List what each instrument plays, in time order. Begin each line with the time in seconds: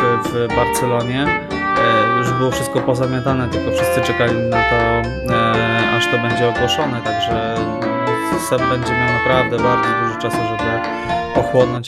Already playing: upright bass G1, nylon-string guitar D3 G3 A#3 D4 A4, trumpet G4
0.00 cuban tres A4, high bongo, high conga
0.24 cuban tres D5, muted nylon-string guitar stroke, high bongo, high conga
0.49 upright bass D2, nylon-string guitar G3 A#3 D4 A4, cuban tres G4, trumpet A#4, high bongo, high conga
0.74 nylon-string guitar G3 A#3 D4 A4, high bongo, high conga
1.00 cuban tres D5, high bongo, high conga
1.25 upright bass A1, nylon-string guitar G3 A#3 D4 A4, trumpet A4, high bongo, low bongo, high conga
1.50 nylon-string guitar G3 A#3 D4 A4, cuban tres G4, trumpet G4, high conga
1.75 nylon-string guitar E3 G3 E4, cuban tres C#4, high bongo, high conga
2.01 high bongo, high conga
2.25 cuban tres E4, muted nylon-string guitar stroke, high bongo, high conga
2.50 upright bass E2, nylon-string guitar G3 C#4 E4, cuban tres C#4, high bongo
2.76 nylon-string guitar E3 G3 C#4 E4, high bongo, high conga
3.02 cuban tres E4, high bongo, high conga
3.27 upright bass F2, nylon-string guitar E3 G3 C#4 E4, high bongo, low bongo, high conga
3.51 nylon-string guitar G3 C#4 E4, cuban tres C5, high conga
3.77 nylon-string guitar F3 G3 C4 G4, trumpet F4, high bongo, high conga
4.03 cuban tres G4, high bongo, high conga
4.27 cuban tres C5, muted nylon-string guitar stroke, high bongo, high conga
4.52 upright bass C2, nylon-string guitar G3 C4 G4, cuban tres F4, trumpet A4, high bongo, high conga
4.78 nylon-string guitar F3 G3 C4 G4, high bongo, high conga
5.04 cuban tres C5, high bongo, high conga
5.29 upright bass A#1, nylon-string guitar F3 G3 C4 G4, trumpet G4, high bongo, low bongo, high conga
5.54 nylon-string guitar C4 G4, trumpet F4, cuban tres A4, high conga
5.58 nylon-string guitar G3
5.79 nylon-string guitar D3 A3 D4, cuban tres D4, high bongo, high conga
5.83 nylon-string guitar F4
6.05 violin section D4, high bongo, high conga
6.30 cuban tres F4, violin section A4, muted nylon-string guitar stroke, high bongo, high conga
6.55 upright bass F2, nylon-string guitar A3 D4 F4, cuban tres D4, violin section G4, high bongo
6.81 nylon-string guitar D3 A3 D4 F4, violin section F4, high bongo, high conga
7.05 cuban tres F4, violin section G4, high bongo, high conga
7.31 upright bass A1, nylon-string guitar D3 A3 D4 F4, violin section A4, high bongo, low bongo, high conga
7.56 nylon-string guitar A3 D4 F4, cuban tres C#5, high conga
7.82 nylon-string guitar E3 A3 C#4 E4, trumpet E4, high bongo, high conga
8.07 cuban tres A4, high bongo, high conga
8.32 cuban tres C#5, muted nylon-string guitar stroke, high bongo, high conga
8.57 upright bass E2, nylon-string guitar A3 C#4 E4, cuban tres E4, trumpet G4, high bongo, high conga
8.83 nylon-string guitar E3 A3 C#4 E4, trumpet A4, high bongo, high conga
9.07 cuban tres C#5, high bongo, high conga
9.32 upright bass A#1, nylon-string guitar E3 A3 C#4 E4, trumpet A4, high bongo, low bongo, high conga
9.57 nylon-string guitar A3 C#4 E4, trumpet G4, cuban tres A#4, high conga
9.83 nylon-string guitar D3 A#3 D4 F4, cuban tres D4, high bongo, high conga
10.08 trumpet F4, high bongo, high conga
10.33 cuban tres F4, muted nylon-string guitar stroke, high bongo, high conga
10.58 upright bass F2, nylon-string guitar A#3 D4 F4, cuban tres D4, violin section G4, high bongo
10.84 nylon-string guitar D3 A#3 D4 F4, violin section A4, high bongo, high conga
11.09 cuban tres F4, violin section A#4, high bongo, high conga
11.34 upright bass A1, nylon-string guitar D3 A#3 D4 F4, violin section D5, high bongo, low bongo, low conga
11.60 nylon-string guitar A#3 D4 F4, cuban tres C#5, low conga